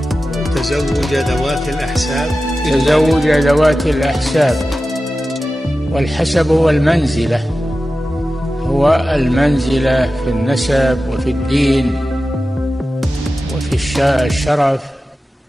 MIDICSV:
0, 0, Header, 1, 7, 480
1, 0, Start_track
1, 0, Tempo, 461538
1, 111, Time_signature, 4, 2, 24, 8
1, 15070, End_track
2, 0, Start_track
2, 0, Title_t, "Violin section"
2, 0, Program_c, 0, 48
2, 351, Note_on_c, 0, 74, 82
2, 580, Note_off_c, 0, 74, 0
2, 593, Note_on_c, 0, 76, 83
2, 1044, Note_off_c, 0, 76, 0
2, 1072, Note_on_c, 0, 78, 88
2, 1991, Note_off_c, 0, 78, 0
2, 2031, Note_on_c, 0, 81, 120
2, 3190, Note_off_c, 0, 81, 0
2, 3237, Note_on_c, 0, 79, 82
2, 3463, Note_off_c, 0, 79, 0
2, 4195, Note_on_c, 0, 78, 86
2, 4421, Note_off_c, 0, 78, 0
2, 4432, Note_on_c, 0, 76, 96
2, 5590, Note_off_c, 0, 76, 0
2, 5632, Note_on_c, 0, 74, 80
2, 5860, Note_off_c, 0, 74, 0
2, 15070, End_track
3, 0, Start_track
3, 0, Title_t, "Analog synth pad"
3, 0, Program_c, 1, 89
3, 0, Note_on_c, 1, 66, 74
3, 111, Note_on_c, 1, 71, 91
3, 112, Note_on_c, 1, 52, 84
3, 112, Note_on_c, 1, 64, 75
3, 1994, Note_off_c, 1, 66, 0
3, 2012, Note_off_c, 1, 71, 0
3, 2013, Note_off_c, 1, 52, 0
3, 2013, Note_off_c, 1, 64, 0
3, 2029, Note_on_c, 1, 57, 82
3, 2030, Note_on_c, 1, 64, 76
3, 2030, Note_on_c, 1, 69, 88
3, 2030, Note_on_c, 1, 71, 75
3, 3931, Note_off_c, 1, 57, 0
3, 3931, Note_off_c, 1, 64, 0
3, 3931, Note_off_c, 1, 71, 0
3, 3953, Note_on_c, 1, 48, 82
3, 3953, Note_on_c, 1, 55, 74
3, 3953, Note_on_c, 1, 64, 73
3, 5832, Note_off_c, 1, 69, 0
3, 5853, Note_off_c, 1, 48, 0
3, 5853, Note_off_c, 1, 55, 0
3, 5853, Note_off_c, 1, 64, 0
3, 5871, Note_on_c, 1, 66, 72
3, 5872, Note_on_c, 1, 50, 77
3, 5872, Note_on_c, 1, 57, 72
3, 5872, Note_on_c, 1, 74, 87
3, 7772, Note_off_c, 1, 66, 0
3, 7772, Note_off_c, 1, 74, 0
3, 7773, Note_off_c, 1, 50, 0
3, 7773, Note_off_c, 1, 57, 0
3, 7791, Note_on_c, 1, 52, 79
3, 7791, Note_on_c, 1, 71, 88
3, 7792, Note_on_c, 1, 64, 72
3, 7792, Note_on_c, 1, 66, 73
3, 9692, Note_off_c, 1, 52, 0
3, 9693, Note_off_c, 1, 66, 0
3, 9712, Note_on_c, 1, 57, 80
3, 9712, Note_on_c, 1, 69, 89
3, 11593, Note_off_c, 1, 64, 0
3, 11593, Note_off_c, 1, 71, 0
3, 11612, Note_off_c, 1, 57, 0
3, 11613, Note_off_c, 1, 69, 0
3, 11631, Note_on_c, 1, 48, 80
3, 11631, Note_on_c, 1, 60, 73
3, 11632, Note_on_c, 1, 67, 74
3, 11632, Note_on_c, 1, 76, 90
3, 13532, Note_off_c, 1, 48, 0
3, 13532, Note_off_c, 1, 60, 0
3, 13532, Note_off_c, 1, 76, 0
3, 13533, Note_off_c, 1, 67, 0
3, 15070, End_track
4, 0, Start_track
4, 0, Title_t, "Synth keys"
4, 0, Program_c, 2, 88
4, 0, Note_on_c, 2, 50, 79
4, 112, Note_off_c, 2, 50, 0
4, 115, Note_on_c, 2, 52, 101
4, 1061, Note_off_c, 2, 52, 0
4, 1074, Note_on_c, 2, 52, 97
4, 1541, Note_off_c, 2, 52, 0
4, 1553, Note_on_c, 2, 52, 82
4, 2032, Note_off_c, 2, 52, 0
4, 2032, Note_on_c, 2, 59, 93
4, 2982, Note_off_c, 2, 59, 0
4, 2994, Note_on_c, 2, 59, 85
4, 3459, Note_off_c, 2, 59, 0
4, 3471, Note_on_c, 2, 59, 83
4, 3950, Note_on_c, 2, 60, 101
4, 3952, Note_off_c, 2, 59, 0
4, 4900, Note_off_c, 2, 60, 0
4, 4912, Note_on_c, 2, 60, 91
4, 5380, Note_off_c, 2, 60, 0
4, 5393, Note_on_c, 2, 60, 75
4, 5872, Note_off_c, 2, 60, 0
4, 5875, Note_on_c, 2, 50, 99
4, 6819, Note_off_c, 2, 50, 0
4, 6831, Note_on_c, 2, 50, 84
4, 7299, Note_off_c, 2, 50, 0
4, 7312, Note_on_c, 2, 50, 74
4, 7792, Note_off_c, 2, 50, 0
4, 7794, Note_on_c, 2, 52, 92
4, 8741, Note_off_c, 2, 52, 0
4, 8753, Note_on_c, 2, 52, 90
4, 9220, Note_off_c, 2, 52, 0
4, 9232, Note_on_c, 2, 52, 78
4, 9711, Note_on_c, 2, 59, 86
4, 9712, Note_off_c, 2, 52, 0
4, 10662, Note_off_c, 2, 59, 0
4, 10674, Note_on_c, 2, 59, 80
4, 11139, Note_off_c, 2, 59, 0
4, 11151, Note_on_c, 2, 59, 82
4, 11629, Note_on_c, 2, 60, 91
4, 11631, Note_off_c, 2, 59, 0
4, 12580, Note_off_c, 2, 60, 0
4, 12593, Note_on_c, 2, 60, 86
4, 13060, Note_off_c, 2, 60, 0
4, 13072, Note_on_c, 2, 60, 75
4, 13552, Note_off_c, 2, 60, 0
4, 13555, Note_on_c, 2, 50, 100
4, 14498, Note_off_c, 2, 50, 0
4, 14511, Note_on_c, 2, 50, 88
4, 14979, Note_off_c, 2, 50, 0
4, 14992, Note_on_c, 2, 50, 79
4, 15070, Note_off_c, 2, 50, 0
4, 15070, End_track
5, 0, Start_track
5, 0, Title_t, "808-style bass"
5, 0, Program_c, 3, 38
5, 111, Note_on_c, 3, 28, 114
5, 457, Note_off_c, 3, 28, 0
5, 473, Note_on_c, 3, 35, 106
5, 818, Note_off_c, 3, 35, 0
5, 832, Note_on_c, 3, 28, 104
5, 947, Note_off_c, 3, 28, 0
5, 952, Note_on_c, 3, 40, 105
5, 1297, Note_off_c, 3, 40, 0
5, 1311, Note_on_c, 3, 28, 102
5, 2003, Note_off_c, 3, 28, 0
5, 2033, Note_on_c, 3, 33, 110
5, 2272, Note_on_c, 3, 31, 100
5, 2287, Note_off_c, 3, 33, 0
5, 2386, Note_off_c, 3, 31, 0
5, 2393, Note_on_c, 3, 33, 104
5, 3199, Note_off_c, 3, 33, 0
5, 3232, Note_on_c, 3, 33, 106
5, 3712, Note_on_c, 3, 35, 103
5, 3728, Note_off_c, 3, 33, 0
5, 3832, Note_on_c, 3, 33, 98
5, 3847, Note_off_c, 3, 35, 0
5, 3946, Note_off_c, 3, 33, 0
5, 3952, Note_on_c, 3, 36, 111
5, 4298, Note_off_c, 3, 36, 0
5, 4313, Note_on_c, 3, 48, 108
5, 4658, Note_off_c, 3, 48, 0
5, 4671, Note_on_c, 3, 36, 105
5, 4787, Note_off_c, 3, 36, 0
5, 4792, Note_on_c, 3, 36, 103
5, 4912, Note_off_c, 3, 36, 0
5, 5872, Note_on_c, 3, 38, 112
5, 6102, Note_off_c, 3, 38, 0
5, 6111, Note_on_c, 3, 38, 99
5, 6572, Note_off_c, 3, 38, 0
5, 6590, Note_on_c, 3, 38, 99
5, 7167, Note_off_c, 3, 38, 0
5, 7192, Note_on_c, 3, 38, 103
5, 7537, Note_off_c, 3, 38, 0
5, 7552, Note_on_c, 3, 45, 106
5, 7782, Note_off_c, 3, 45, 0
5, 7792, Note_on_c, 3, 28, 108
5, 8022, Note_off_c, 3, 28, 0
5, 8032, Note_on_c, 3, 28, 103
5, 8391, Note_on_c, 3, 40, 93
5, 8407, Note_off_c, 3, 28, 0
5, 8506, Note_off_c, 3, 40, 0
5, 8511, Note_on_c, 3, 28, 101
5, 8972, Note_off_c, 3, 28, 0
5, 8991, Note_on_c, 3, 28, 101
5, 9222, Note_off_c, 3, 28, 0
5, 9231, Note_on_c, 3, 40, 108
5, 9462, Note_off_c, 3, 40, 0
5, 9471, Note_on_c, 3, 28, 101
5, 9702, Note_off_c, 3, 28, 0
5, 9711, Note_on_c, 3, 33, 107
5, 9942, Note_off_c, 3, 33, 0
5, 9951, Note_on_c, 3, 33, 103
5, 10412, Note_off_c, 3, 33, 0
5, 10432, Note_on_c, 3, 31, 103
5, 10792, Note_on_c, 3, 45, 98
5, 10808, Note_off_c, 3, 31, 0
5, 11020, Note_off_c, 3, 45, 0
5, 11032, Note_on_c, 3, 33, 106
5, 11378, Note_off_c, 3, 33, 0
5, 11392, Note_on_c, 3, 33, 99
5, 11622, Note_off_c, 3, 33, 0
5, 11632, Note_on_c, 3, 36, 110
5, 11862, Note_off_c, 3, 36, 0
5, 11872, Note_on_c, 3, 36, 97
5, 12333, Note_off_c, 3, 36, 0
5, 12353, Note_on_c, 3, 36, 102
5, 12813, Note_off_c, 3, 36, 0
5, 12832, Note_on_c, 3, 43, 100
5, 13062, Note_off_c, 3, 43, 0
5, 13072, Note_on_c, 3, 36, 108
5, 13302, Note_off_c, 3, 36, 0
5, 13313, Note_on_c, 3, 48, 101
5, 13543, Note_off_c, 3, 48, 0
5, 13552, Note_on_c, 3, 38, 112
5, 13782, Note_off_c, 3, 38, 0
5, 13792, Note_on_c, 3, 38, 105
5, 14253, Note_off_c, 3, 38, 0
5, 14272, Note_on_c, 3, 38, 104
5, 14848, Note_off_c, 3, 38, 0
5, 14871, Note_on_c, 3, 38, 105
5, 15070, Note_off_c, 3, 38, 0
5, 15070, End_track
6, 0, Start_track
6, 0, Title_t, "Downlifter"
6, 0, Program_c, 4, 103
6, 13552, Note_on_c, 4, 60, 89
6, 15070, Note_off_c, 4, 60, 0
6, 15070, End_track
7, 0, Start_track
7, 0, Title_t, "Drums"
7, 32, Note_on_c, 9, 42, 41
7, 111, Note_off_c, 9, 42, 0
7, 111, Note_on_c, 9, 42, 87
7, 112, Note_on_c, 9, 36, 124
7, 215, Note_off_c, 9, 42, 0
7, 216, Note_off_c, 9, 36, 0
7, 234, Note_on_c, 9, 42, 48
7, 338, Note_off_c, 9, 42, 0
7, 347, Note_on_c, 9, 42, 72
7, 451, Note_off_c, 9, 42, 0
7, 473, Note_on_c, 9, 36, 102
7, 473, Note_on_c, 9, 42, 60
7, 577, Note_off_c, 9, 36, 0
7, 577, Note_off_c, 9, 42, 0
7, 592, Note_on_c, 9, 38, 102
7, 592, Note_on_c, 9, 42, 50
7, 596, Note_on_c, 9, 39, 87
7, 672, Note_off_c, 9, 42, 0
7, 672, Note_on_c, 9, 42, 59
7, 696, Note_off_c, 9, 38, 0
7, 700, Note_off_c, 9, 39, 0
7, 753, Note_off_c, 9, 42, 0
7, 753, Note_on_c, 9, 42, 64
7, 826, Note_on_c, 9, 46, 84
7, 832, Note_off_c, 9, 42, 0
7, 832, Note_on_c, 9, 42, 71
7, 912, Note_off_c, 9, 42, 0
7, 912, Note_on_c, 9, 42, 77
7, 930, Note_off_c, 9, 46, 0
7, 952, Note_on_c, 9, 36, 88
7, 992, Note_off_c, 9, 42, 0
7, 992, Note_on_c, 9, 42, 82
7, 1056, Note_off_c, 9, 36, 0
7, 1072, Note_off_c, 9, 42, 0
7, 1072, Note_on_c, 9, 38, 116
7, 1072, Note_on_c, 9, 42, 63
7, 1076, Note_on_c, 9, 39, 92
7, 1132, Note_off_c, 9, 42, 0
7, 1132, Note_on_c, 9, 42, 61
7, 1176, Note_off_c, 9, 38, 0
7, 1180, Note_off_c, 9, 39, 0
7, 1192, Note_off_c, 9, 42, 0
7, 1192, Note_on_c, 9, 42, 62
7, 1252, Note_off_c, 9, 42, 0
7, 1252, Note_on_c, 9, 42, 62
7, 1311, Note_on_c, 9, 36, 96
7, 1315, Note_off_c, 9, 42, 0
7, 1315, Note_on_c, 9, 42, 85
7, 1415, Note_off_c, 9, 36, 0
7, 1419, Note_off_c, 9, 42, 0
7, 1429, Note_on_c, 9, 42, 60
7, 1533, Note_off_c, 9, 42, 0
7, 1552, Note_on_c, 9, 42, 67
7, 1632, Note_off_c, 9, 42, 0
7, 1632, Note_on_c, 9, 42, 61
7, 1712, Note_off_c, 9, 42, 0
7, 1712, Note_on_c, 9, 42, 61
7, 1792, Note_off_c, 9, 42, 0
7, 1792, Note_on_c, 9, 42, 52
7, 1872, Note_off_c, 9, 42, 0
7, 1872, Note_on_c, 9, 42, 48
7, 1953, Note_off_c, 9, 42, 0
7, 1953, Note_on_c, 9, 42, 42
7, 2032, Note_off_c, 9, 42, 0
7, 2032, Note_on_c, 9, 36, 123
7, 2032, Note_on_c, 9, 42, 87
7, 2136, Note_off_c, 9, 36, 0
7, 2136, Note_off_c, 9, 42, 0
7, 2156, Note_on_c, 9, 42, 47
7, 2260, Note_off_c, 9, 42, 0
7, 2268, Note_on_c, 9, 42, 73
7, 2372, Note_off_c, 9, 42, 0
7, 2393, Note_on_c, 9, 36, 101
7, 2393, Note_on_c, 9, 42, 61
7, 2497, Note_off_c, 9, 36, 0
7, 2497, Note_off_c, 9, 42, 0
7, 2512, Note_on_c, 9, 42, 51
7, 2592, Note_off_c, 9, 42, 0
7, 2592, Note_on_c, 9, 42, 59
7, 2672, Note_off_c, 9, 42, 0
7, 2672, Note_on_c, 9, 42, 65
7, 2752, Note_off_c, 9, 42, 0
7, 2752, Note_on_c, 9, 42, 69
7, 2832, Note_off_c, 9, 42, 0
7, 2832, Note_on_c, 9, 42, 78
7, 2912, Note_off_c, 9, 42, 0
7, 2912, Note_on_c, 9, 42, 86
7, 2991, Note_on_c, 9, 38, 115
7, 2992, Note_off_c, 9, 42, 0
7, 2992, Note_on_c, 9, 42, 61
7, 2995, Note_on_c, 9, 39, 89
7, 3052, Note_off_c, 9, 42, 0
7, 3052, Note_on_c, 9, 42, 60
7, 3095, Note_off_c, 9, 38, 0
7, 3099, Note_off_c, 9, 39, 0
7, 3112, Note_off_c, 9, 42, 0
7, 3112, Note_on_c, 9, 42, 62
7, 3173, Note_off_c, 9, 42, 0
7, 3173, Note_on_c, 9, 42, 63
7, 3232, Note_on_c, 9, 36, 93
7, 3235, Note_off_c, 9, 42, 0
7, 3235, Note_on_c, 9, 42, 82
7, 3336, Note_off_c, 9, 36, 0
7, 3339, Note_off_c, 9, 42, 0
7, 3350, Note_on_c, 9, 42, 59
7, 3454, Note_off_c, 9, 42, 0
7, 3473, Note_on_c, 9, 42, 71
7, 3553, Note_off_c, 9, 42, 0
7, 3553, Note_on_c, 9, 42, 61
7, 3633, Note_off_c, 9, 42, 0
7, 3633, Note_on_c, 9, 42, 60
7, 3713, Note_off_c, 9, 42, 0
7, 3713, Note_on_c, 9, 42, 54
7, 3794, Note_off_c, 9, 42, 0
7, 3794, Note_on_c, 9, 42, 47
7, 3873, Note_off_c, 9, 42, 0
7, 3873, Note_on_c, 9, 42, 41
7, 3952, Note_off_c, 9, 42, 0
7, 3952, Note_on_c, 9, 36, 122
7, 3952, Note_on_c, 9, 42, 85
7, 4056, Note_off_c, 9, 36, 0
7, 4056, Note_off_c, 9, 42, 0
7, 4075, Note_on_c, 9, 42, 45
7, 4179, Note_off_c, 9, 42, 0
7, 4188, Note_on_c, 9, 42, 73
7, 4292, Note_off_c, 9, 42, 0
7, 4313, Note_on_c, 9, 36, 101
7, 4314, Note_on_c, 9, 42, 59
7, 4417, Note_off_c, 9, 36, 0
7, 4418, Note_off_c, 9, 42, 0
7, 4432, Note_on_c, 9, 38, 103
7, 4432, Note_on_c, 9, 42, 51
7, 4436, Note_on_c, 9, 39, 83
7, 4512, Note_off_c, 9, 42, 0
7, 4512, Note_on_c, 9, 42, 66
7, 4536, Note_off_c, 9, 38, 0
7, 4540, Note_off_c, 9, 39, 0
7, 4592, Note_off_c, 9, 42, 0
7, 4592, Note_on_c, 9, 42, 85
7, 4666, Note_on_c, 9, 46, 83
7, 4696, Note_off_c, 9, 42, 0
7, 4770, Note_off_c, 9, 46, 0
7, 4790, Note_on_c, 9, 42, 56
7, 4792, Note_on_c, 9, 36, 94
7, 4894, Note_off_c, 9, 42, 0
7, 4896, Note_off_c, 9, 36, 0
7, 4911, Note_on_c, 9, 38, 115
7, 4912, Note_on_c, 9, 42, 63
7, 4915, Note_on_c, 9, 39, 90
7, 4972, Note_off_c, 9, 42, 0
7, 4972, Note_on_c, 9, 42, 61
7, 5015, Note_off_c, 9, 38, 0
7, 5019, Note_off_c, 9, 39, 0
7, 5032, Note_off_c, 9, 42, 0
7, 5032, Note_on_c, 9, 42, 61
7, 5091, Note_off_c, 9, 42, 0
7, 5091, Note_on_c, 9, 42, 62
7, 5154, Note_off_c, 9, 42, 0
7, 5154, Note_on_c, 9, 42, 83
7, 5258, Note_off_c, 9, 42, 0
7, 5268, Note_on_c, 9, 42, 61
7, 5372, Note_off_c, 9, 42, 0
7, 5391, Note_on_c, 9, 42, 43
7, 5451, Note_off_c, 9, 42, 0
7, 5451, Note_on_c, 9, 42, 49
7, 5512, Note_off_c, 9, 42, 0
7, 5512, Note_on_c, 9, 42, 62
7, 5571, Note_off_c, 9, 42, 0
7, 5571, Note_on_c, 9, 42, 73
7, 5633, Note_off_c, 9, 42, 0
7, 5633, Note_on_c, 9, 42, 78
7, 5737, Note_off_c, 9, 42, 0
7, 13551, Note_on_c, 9, 42, 83
7, 13552, Note_on_c, 9, 36, 115
7, 13655, Note_off_c, 9, 42, 0
7, 13656, Note_off_c, 9, 36, 0
7, 13675, Note_on_c, 9, 42, 46
7, 13779, Note_off_c, 9, 42, 0
7, 13788, Note_on_c, 9, 42, 50
7, 13792, Note_on_c, 9, 36, 92
7, 13892, Note_off_c, 9, 42, 0
7, 13896, Note_off_c, 9, 36, 0
7, 13913, Note_on_c, 9, 42, 83
7, 14017, Note_off_c, 9, 42, 0
7, 14034, Note_on_c, 9, 42, 86
7, 14138, Note_off_c, 9, 42, 0
7, 14152, Note_on_c, 9, 42, 60
7, 14256, Note_off_c, 9, 42, 0
7, 14265, Note_on_c, 9, 42, 74
7, 14272, Note_on_c, 9, 36, 96
7, 14369, Note_off_c, 9, 42, 0
7, 14376, Note_off_c, 9, 36, 0
7, 14511, Note_on_c, 9, 38, 107
7, 14511, Note_on_c, 9, 42, 76
7, 14515, Note_on_c, 9, 39, 89
7, 14615, Note_off_c, 9, 38, 0
7, 14615, Note_off_c, 9, 42, 0
7, 14619, Note_off_c, 9, 39, 0
7, 14631, Note_on_c, 9, 42, 58
7, 14735, Note_off_c, 9, 42, 0
7, 14755, Note_on_c, 9, 42, 79
7, 14859, Note_off_c, 9, 42, 0
7, 14870, Note_on_c, 9, 42, 57
7, 14872, Note_on_c, 9, 36, 93
7, 14974, Note_off_c, 9, 42, 0
7, 14976, Note_off_c, 9, 36, 0
7, 14987, Note_on_c, 9, 42, 72
7, 15070, Note_off_c, 9, 42, 0
7, 15070, End_track
0, 0, End_of_file